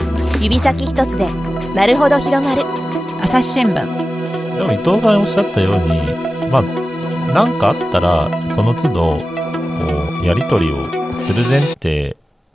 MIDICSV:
0, 0, Header, 1, 9, 480
1, 0, Start_track
1, 0, Tempo, 346821
1, 965, Time_signature, 4, 2, 24, 8
1, 16254, End_track
2, 0, Start_track
2, 0, Title_t, "String section"
2, 0, Program_c, 0, 48
2, 0, Note_on_c, 0, 64, 68
2, 0, Note_on_c, 0, 71, 84
2, 0, Note_on_c, 0, 76, 80
2, 948, Note_off_c, 0, 64, 0
2, 964, Note_off_c, 0, 71, 0
2, 965, Note_on_c, 0, 64, 67
2, 989, Note_off_c, 0, 76, 0
2, 1262, Note_on_c, 0, 71, 82
2, 1309, Note_on_c, 0, 83, 80
2, 5149, Note_on_c, 0, 76, 82
2, 5174, Note_off_c, 0, 83, 0
2, 8990, Note_on_c, 0, 83, 82
2, 9013, Note_off_c, 0, 76, 0
2, 12829, Note_on_c, 0, 86, 82
2, 12854, Note_off_c, 0, 83, 0
2, 16254, Note_off_c, 0, 64, 0
2, 16254, Note_off_c, 0, 71, 0
2, 16254, Note_off_c, 0, 86, 0
2, 16254, End_track
3, 0, Start_track
3, 0, Title_t, "Synth arpeggio sound"
3, 0, Program_c, 1, 84
3, 1204, Note_on_c, 1, 64, 75
3, 1286, Note_off_c, 1, 64, 0
3, 1684, Note_on_c, 1, 66, 77
3, 1820, Note_off_c, 1, 66, 0
3, 2164, Note_on_c, 1, 76, 75
3, 2368, Note_off_c, 1, 76, 0
3, 2644, Note_on_c, 1, 64, 77
3, 2726, Note_off_c, 1, 64, 0
3, 3124, Note_on_c, 1, 66, 76
3, 3260, Note_off_c, 1, 66, 0
3, 3604, Note_on_c, 1, 76, 76
3, 3808, Note_off_c, 1, 76, 0
3, 4084, Note_on_c, 1, 64, 76
3, 4166, Note_off_c, 1, 64, 0
3, 4564, Note_on_c, 1, 66, 77
3, 4700, Note_off_c, 1, 66, 0
3, 5045, Note_on_c, 1, 76, 76
3, 5248, Note_off_c, 1, 76, 0
3, 5524, Note_on_c, 1, 64, 79
3, 5606, Note_off_c, 1, 64, 0
3, 6004, Note_on_c, 1, 66, 77
3, 6140, Note_off_c, 1, 66, 0
3, 6484, Note_on_c, 1, 76, 79
3, 6688, Note_off_c, 1, 76, 0
3, 6965, Note_on_c, 1, 64, 73
3, 7046, Note_off_c, 1, 64, 0
3, 7445, Note_on_c, 1, 66, 77
3, 7580, Note_off_c, 1, 66, 0
3, 7925, Note_on_c, 1, 66, 76
3, 8060, Note_off_c, 1, 66, 0
3, 8164, Note_on_c, 1, 76, 72
3, 8300, Note_off_c, 1, 76, 0
3, 8404, Note_on_c, 1, 71, 75
3, 8608, Note_off_c, 1, 71, 0
3, 8644, Note_on_c, 1, 76, 84
3, 8848, Note_off_c, 1, 76, 0
3, 8884, Note_on_c, 1, 64, 75
3, 8966, Note_off_c, 1, 64, 0
3, 9365, Note_on_c, 1, 66, 78
3, 9500, Note_off_c, 1, 66, 0
3, 10084, Note_on_c, 1, 76, 72
3, 10288, Note_off_c, 1, 76, 0
3, 10325, Note_on_c, 1, 64, 75
3, 10406, Note_off_c, 1, 64, 0
3, 10804, Note_on_c, 1, 66, 77
3, 10940, Note_off_c, 1, 66, 0
3, 11524, Note_on_c, 1, 76, 84
3, 11728, Note_off_c, 1, 76, 0
3, 11765, Note_on_c, 1, 64, 76
3, 11846, Note_off_c, 1, 64, 0
3, 12244, Note_on_c, 1, 66, 76
3, 12380, Note_off_c, 1, 66, 0
3, 12964, Note_on_c, 1, 76, 77
3, 13168, Note_off_c, 1, 76, 0
3, 13204, Note_on_c, 1, 64, 78
3, 13286, Note_off_c, 1, 64, 0
3, 13684, Note_on_c, 1, 66, 76
3, 13820, Note_off_c, 1, 66, 0
3, 14404, Note_on_c, 1, 76, 83
3, 14608, Note_off_c, 1, 76, 0
3, 14644, Note_on_c, 1, 64, 76
3, 14725, Note_off_c, 1, 64, 0
3, 15124, Note_on_c, 1, 66, 76
3, 15260, Note_off_c, 1, 66, 0
3, 15844, Note_on_c, 1, 66, 74
3, 16048, Note_off_c, 1, 66, 0
3, 16084, Note_on_c, 1, 71, 77
3, 16220, Note_off_c, 1, 71, 0
3, 16254, End_track
4, 0, Start_track
4, 0, Title_t, "Analog synth pad"
4, 0, Program_c, 2, 89
4, 0, Note_on_c, 2, 52, 77
4, 0, Note_on_c, 2, 59, 72
4, 0, Note_on_c, 2, 64, 88
4, 909, Note_off_c, 2, 52, 0
4, 909, Note_off_c, 2, 59, 0
4, 949, Note_off_c, 2, 64, 0
4, 964, Note_on_c, 2, 52, 78
4, 964, Note_on_c, 2, 59, 70
4, 964, Note_on_c, 2, 66, 85
4, 8613, Note_off_c, 2, 66, 0
4, 8644, Note_on_c, 2, 64, 86
4, 16254, Note_off_c, 2, 52, 0
4, 16254, Note_off_c, 2, 59, 0
4, 16254, Note_off_c, 2, 64, 0
4, 16254, End_track
5, 0, Start_track
5, 0, Title_t, "Detuned saw bass"
5, 0, Program_c, 3, 39
5, 724, Note_on_c, 3, 40, 99
5, 945, Note_off_c, 3, 40, 0
5, 16254, End_track
6, 0, Start_track
6, 0, Title_t, "Wobble bass"
6, 0, Program_c, 4, 39
6, 4, Note_on_c, 4, 38, 97
6, 705, Note_off_c, 4, 38, 0
6, 16254, End_track
7, 0, Start_track
7, 0, Title_t, "Reverse cymbal"
7, 0, Program_c, 5, 119
7, 15364, Note_on_c, 5, 60, 75
7, 16254, Note_off_c, 5, 60, 0
7, 16254, End_track
8, 0, Start_track
8, 0, Title_t, "Sub drop"
8, 0, Program_c, 6, 103
8, 964, Note_on_c, 6, 60, 71
8, 2884, Note_off_c, 6, 60, 0
8, 16254, End_track
9, 0, Start_track
9, 0, Title_t, "Drums"
9, 4, Note_on_c, 9, 42, 99
9, 13, Note_off_c, 9, 42, 0
9, 13, Note_on_c, 9, 42, 63
9, 151, Note_off_c, 9, 42, 0
9, 241, Note_on_c, 9, 46, 69
9, 244, Note_on_c, 9, 42, 69
9, 354, Note_on_c, 9, 38, 44
9, 379, Note_off_c, 9, 46, 0
9, 382, Note_off_c, 9, 42, 0
9, 483, Note_off_c, 9, 38, 0
9, 483, Note_on_c, 9, 38, 116
9, 483, Note_on_c, 9, 42, 97
9, 485, Note_off_c, 9, 38, 0
9, 485, Note_on_c, 9, 38, 112
9, 489, Note_off_c, 9, 42, 0
9, 489, Note_on_c, 9, 42, 93
9, 623, Note_off_c, 9, 38, 0
9, 627, Note_off_c, 9, 42, 0
9, 724, Note_on_c, 9, 42, 72
9, 726, Note_off_c, 9, 42, 0
9, 726, Note_on_c, 9, 42, 71
9, 865, Note_off_c, 9, 42, 0
9, 957, Note_on_c, 9, 42, 76
9, 1095, Note_off_c, 9, 42, 0
9, 1204, Note_on_c, 9, 69, 57
9, 1343, Note_off_c, 9, 69, 0
9, 1444, Note_on_c, 9, 42, 84
9, 1568, Note_on_c, 9, 38, 38
9, 1583, Note_off_c, 9, 42, 0
9, 1682, Note_on_c, 9, 42, 68
9, 1684, Note_on_c, 9, 69, 56
9, 1706, Note_off_c, 9, 38, 0
9, 1821, Note_off_c, 9, 42, 0
9, 1822, Note_off_c, 9, 69, 0
9, 1930, Note_on_c, 9, 46, 78
9, 2044, Note_on_c, 9, 69, 26
9, 2049, Note_on_c, 9, 38, 49
9, 2068, Note_off_c, 9, 46, 0
9, 2164, Note_off_c, 9, 69, 0
9, 2164, Note_on_c, 9, 42, 62
9, 2164, Note_on_c, 9, 69, 58
9, 2187, Note_off_c, 9, 38, 0
9, 2272, Note_on_c, 9, 38, 39
9, 2303, Note_off_c, 9, 42, 0
9, 2303, Note_off_c, 9, 69, 0
9, 2411, Note_off_c, 9, 38, 0
9, 2411, Note_on_c, 9, 42, 86
9, 2549, Note_off_c, 9, 42, 0
9, 2644, Note_on_c, 9, 69, 55
9, 2782, Note_off_c, 9, 69, 0
9, 2887, Note_on_c, 9, 42, 79
9, 3000, Note_on_c, 9, 38, 48
9, 3025, Note_off_c, 9, 42, 0
9, 3124, Note_on_c, 9, 69, 54
9, 3129, Note_on_c, 9, 42, 70
9, 3138, Note_off_c, 9, 38, 0
9, 3262, Note_off_c, 9, 69, 0
9, 3268, Note_off_c, 9, 42, 0
9, 3353, Note_on_c, 9, 42, 95
9, 3482, Note_on_c, 9, 38, 52
9, 3491, Note_off_c, 9, 42, 0
9, 3604, Note_on_c, 9, 69, 55
9, 3621, Note_off_c, 9, 38, 0
9, 3725, Note_on_c, 9, 38, 47
9, 3743, Note_off_c, 9, 69, 0
9, 3835, Note_on_c, 9, 42, 85
9, 3863, Note_off_c, 9, 38, 0
9, 3964, Note_on_c, 9, 69, 25
9, 3974, Note_off_c, 9, 42, 0
9, 4077, Note_on_c, 9, 38, 50
9, 4084, Note_off_c, 9, 69, 0
9, 4084, Note_on_c, 9, 69, 55
9, 4216, Note_off_c, 9, 38, 0
9, 4222, Note_off_c, 9, 69, 0
9, 4331, Note_on_c, 9, 42, 81
9, 4470, Note_off_c, 9, 42, 0
9, 4564, Note_on_c, 9, 42, 60
9, 4564, Note_on_c, 9, 69, 55
9, 4702, Note_off_c, 9, 42, 0
9, 4702, Note_off_c, 9, 69, 0
9, 4796, Note_on_c, 9, 42, 82
9, 4934, Note_off_c, 9, 42, 0
9, 5044, Note_on_c, 9, 69, 54
9, 5046, Note_on_c, 9, 42, 66
9, 5183, Note_off_c, 9, 69, 0
9, 5185, Note_off_c, 9, 42, 0
9, 5276, Note_on_c, 9, 42, 80
9, 5409, Note_on_c, 9, 38, 42
9, 5415, Note_off_c, 9, 42, 0
9, 5522, Note_on_c, 9, 42, 66
9, 5524, Note_on_c, 9, 69, 52
9, 5547, Note_off_c, 9, 38, 0
9, 5660, Note_off_c, 9, 42, 0
9, 5662, Note_off_c, 9, 69, 0
9, 5763, Note_on_c, 9, 46, 73
9, 5878, Note_on_c, 9, 38, 50
9, 5884, Note_on_c, 9, 69, 25
9, 5902, Note_off_c, 9, 46, 0
9, 6004, Note_off_c, 9, 69, 0
9, 6004, Note_on_c, 9, 69, 54
9, 6017, Note_off_c, 9, 38, 0
9, 6126, Note_on_c, 9, 38, 46
9, 6142, Note_off_c, 9, 69, 0
9, 6242, Note_on_c, 9, 42, 75
9, 6265, Note_off_c, 9, 38, 0
9, 6380, Note_off_c, 9, 42, 0
9, 6484, Note_on_c, 9, 69, 55
9, 6622, Note_off_c, 9, 69, 0
9, 6720, Note_on_c, 9, 42, 77
9, 6853, Note_on_c, 9, 38, 55
9, 6858, Note_off_c, 9, 42, 0
9, 6964, Note_on_c, 9, 69, 54
9, 6971, Note_on_c, 9, 42, 59
9, 6992, Note_off_c, 9, 38, 0
9, 7103, Note_off_c, 9, 69, 0
9, 7110, Note_off_c, 9, 42, 0
9, 7206, Note_on_c, 9, 42, 81
9, 7327, Note_on_c, 9, 38, 51
9, 7344, Note_off_c, 9, 42, 0
9, 7445, Note_on_c, 9, 69, 54
9, 7453, Note_on_c, 9, 42, 60
9, 7465, Note_off_c, 9, 38, 0
9, 7563, Note_on_c, 9, 38, 55
9, 7583, Note_off_c, 9, 69, 0
9, 7591, Note_off_c, 9, 42, 0
9, 7690, Note_on_c, 9, 42, 79
9, 7701, Note_off_c, 9, 38, 0
9, 7804, Note_on_c, 9, 69, 26
9, 7828, Note_off_c, 9, 42, 0
9, 7925, Note_off_c, 9, 69, 0
9, 7925, Note_on_c, 9, 69, 55
9, 7927, Note_on_c, 9, 38, 51
9, 8063, Note_off_c, 9, 69, 0
9, 8065, Note_off_c, 9, 38, 0
9, 8168, Note_on_c, 9, 42, 82
9, 8306, Note_off_c, 9, 42, 0
9, 8405, Note_on_c, 9, 69, 57
9, 8414, Note_on_c, 9, 42, 68
9, 8543, Note_off_c, 9, 69, 0
9, 8552, Note_off_c, 9, 42, 0
9, 8648, Note_on_c, 9, 42, 86
9, 8786, Note_off_c, 9, 42, 0
9, 8875, Note_on_c, 9, 42, 63
9, 8885, Note_on_c, 9, 69, 55
9, 9001, Note_off_c, 9, 42, 0
9, 9001, Note_on_c, 9, 42, 44
9, 9023, Note_off_c, 9, 69, 0
9, 9126, Note_off_c, 9, 42, 0
9, 9126, Note_on_c, 9, 42, 84
9, 9231, Note_on_c, 9, 38, 44
9, 9264, Note_off_c, 9, 42, 0
9, 9361, Note_on_c, 9, 42, 61
9, 9364, Note_on_c, 9, 69, 57
9, 9369, Note_off_c, 9, 38, 0
9, 9499, Note_off_c, 9, 42, 0
9, 9503, Note_off_c, 9, 69, 0
9, 9612, Note_on_c, 9, 46, 76
9, 9725, Note_on_c, 9, 69, 26
9, 9728, Note_on_c, 9, 38, 50
9, 9751, Note_off_c, 9, 46, 0
9, 9845, Note_off_c, 9, 69, 0
9, 9845, Note_on_c, 9, 69, 57
9, 9854, Note_on_c, 9, 42, 63
9, 9867, Note_off_c, 9, 38, 0
9, 9962, Note_on_c, 9, 38, 45
9, 9983, Note_off_c, 9, 69, 0
9, 9993, Note_off_c, 9, 42, 0
9, 10083, Note_on_c, 9, 42, 92
9, 10100, Note_off_c, 9, 38, 0
9, 10221, Note_off_c, 9, 42, 0
9, 10325, Note_on_c, 9, 69, 57
9, 10330, Note_on_c, 9, 42, 60
9, 10463, Note_off_c, 9, 69, 0
9, 10468, Note_off_c, 9, 42, 0
9, 10563, Note_on_c, 9, 42, 81
9, 10687, Note_on_c, 9, 38, 52
9, 10701, Note_off_c, 9, 42, 0
9, 10804, Note_on_c, 9, 69, 60
9, 10826, Note_off_c, 9, 38, 0
9, 10943, Note_off_c, 9, 69, 0
9, 11048, Note_on_c, 9, 42, 81
9, 11162, Note_on_c, 9, 38, 54
9, 11186, Note_off_c, 9, 42, 0
9, 11279, Note_on_c, 9, 42, 60
9, 11284, Note_on_c, 9, 69, 58
9, 11300, Note_off_c, 9, 38, 0
9, 11401, Note_on_c, 9, 38, 55
9, 11417, Note_off_c, 9, 42, 0
9, 11423, Note_off_c, 9, 69, 0
9, 11520, Note_on_c, 9, 42, 82
9, 11539, Note_off_c, 9, 38, 0
9, 11644, Note_on_c, 9, 69, 28
9, 11659, Note_off_c, 9, 42, 0
9, 11764, Note_off_c, 9, 69, 0
9, 11764, Note_on_c, 9, 42, 71
9, 11764, Note_on_c, 9, 69, 58
9, 11766, Note_on_c, 9, 38, 45
9, 11902, Note_off_c, 9, 42, 0
9, 11903, Note_off_c, 9, 69, 0
9, 11905, Note_off_c, 9, 38, 0
9, 12020, Note_on_c, 9, 42, 78
9, 12159, Note_off_c, 9, 42, 0
9, 12245, Note_on_c, 9, 69, 62
9, 12383, Note_off_c, 9, 69, 0
9, 12486, Note_on_c, 9, 42, 84
9, 12624, Note_off_c, 9, 42, 0
9, 12723, Note_on_c, 9, 42, 68
9, 12724, Note_on_c, 9, 69, 59
9, 12851, Note_off_c, 9, 42, 0
9, 12851, Note_on_c, 9, 42, 41
9, 12863, Note_off_c, 9, 69, 0
9, 12965, Note_off_c, 9, 42, 0
9, 12965, Note_on_c, 9, 42, 81
9, 13070, Note_on_c, 9, 38, 37
9, 13104, Note_off_c, 9, 42, 0
9, 13204, Note_on_c, 9, 69, 60
9, 13208, Note_off_c, 9, 38, 0
9, 13208, Note_on_c, 9, 42, 61
9, 13210, Note_on_c, 9, 38, 88
9, 13256, Note_off_c, 9, 38, 0
9, 13256, Note_off_c, 9, 42, 0
9, 13256, Note_on_c, 9, 38, 80
9, 13256, Note_on_c, 9, 42, 67
9, 13323, Note_off_c, 9, 42, 0
9, 13323, Note_on_c, 9, 42, 78
9, 13324, Note_off_c, 9, 38, 0
9, 13324, Note_on_c, 9, 38, 88
9, 13342, Note_off_c, 9, 69, 0
9, 13441, Note_on_c, 9, 46, 73
9, 13461, Note_off_c, 9, 42, 0
9, 13462, Note_off_c, 9, 38, 0
9, 13564, Note_on_c, 9, 69, 28
9, 13567, Note_on_c, 9, 38, 52
9, 13579, Note_off_c, 9, 46, 0
9, 13684, Note_off_c, 9, 69, 0
9, 13684, Note_on_c, 9, 69, 62
9, 13685, Note_on_c, 9, 42, 72
9, 13705, Note_off_c, 9, 38, 0
9, 13808, Note_on_c, 9, 38, 43
9, 13823, Note_off_c, 9, 42, 0
9, 13823, Note_off_c, 9, 69, 0
9, 13932, Note_on_c, 9, 42, 85
9, 13947, Note_off_c, 9, 38, 0
9, 14070, Note_off_c, 9, 42, 0
9, 14164, Note_on_c, 9, 69, 61
9, 14174, Note_on_c, 9, 42, 73
9, 14303, Note_off_c, 9, 69, 0
9, 14313, Note_off_c, 9, 42, 0
9, 14411, Note_on_c, 9, 42, 85
9, 14516, Note_on_c, 9, 38, 52
9, 14550, Note_off_c, 9, 42, 0
9, 14640, Note_on_c, 9, 42, 64
9, 14644, Note_on_c, 9, 69, 59
9, 14654, Note_off_c, 9, 38, 0
9, 14779, Note_off_c, 9, 42, 0
9, 14782, Note_off_c, 9, 69, 0
9, 14886, Note_on_c, 9, 42, 92
9, 15001, Note_on_c, 9, 38, 55
9, 15003, Note_on_c, 9, 69, 28
9, 15024, Note_off_c, 9, 42, 0
9, 15124, Note_off_c, 9, 69, 0
9, 15124, Note_on_c, 9, 42, 60
9, 15124, Note_on_c, 9, 69, 59
9, 15140, Note_off_c, 9, 38, 0
9, 15249, Note_on_c, 9, 38, 57
9, 15262, Note_off_c, 9, 69, 0
9, 15263, Note_off_c, 9, 42, 0
9, 15361, Note_off_c, 9, 38, 0
9, 15361, Note_on_c, 9, 38, 93
9, 15372, Note_on_c, 9, 42, 71
9, 15479, Note_off_c, 9, 38, 0
9, 15479, Note_on_c, 9, 38, 110
9, 15483, Note_off_c, 9, 42, 0
9, 15483, Note_on_c, 9, 42, 75
9, 15484, Note_on_c, 9, 69, 28
9, 15601, Note_off_c, 9, 42, 0
9, 15601, Note_on_c, 9, 42, 74
9, 15602, Note_off_c, 9, 38, 0
9, 15602, Note_on_c, 9, 38, 113
9, 15604, Note_off_c, 9, 69, 0
9, 15604, Note_on_c, 9, 69, 60
9, 15718, Note_off_c, 9, 38, 0
9, 15718, Note_on_c, 9, 38, 87
9, 15729, Note_off_c, 9, 42, 0
9, 15729, Note_on_c, 9, 42, 72
9, 15742, Note_off_c, 9, 69, 0
9, 15837, Note_off_c, 9, 42, 0
9, 15837, Note_on_c, 9, 42, 63
9, 15856, Note_off_c, 9, 38, 0
9, 15958, Note_off_c, 9, 42, 0
9, 15958, Note_on_c, 9, 42, 82
9, 15964, Note_on_c, 9, 69, 27
9, 16084, Note_off_c, 9, 69, 0
9, 16084, Note_on_c, 9, 69, 60
9, 16096, Note_off_c, 9, 42, 0
9, 16201, Note_on_c, 9, 42, 55
9, 16222, Note_off_c, 9, 69, 0
9, 16254, Note_off_c, 9, 42, 0
9, 16254, End_track
0, 0, End_of_file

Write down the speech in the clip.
指先一つでなるほど広がる。朝日新聞。でも伊藤さんおっしゃったようにまあ何かあったらその都度こうやり取りをする前提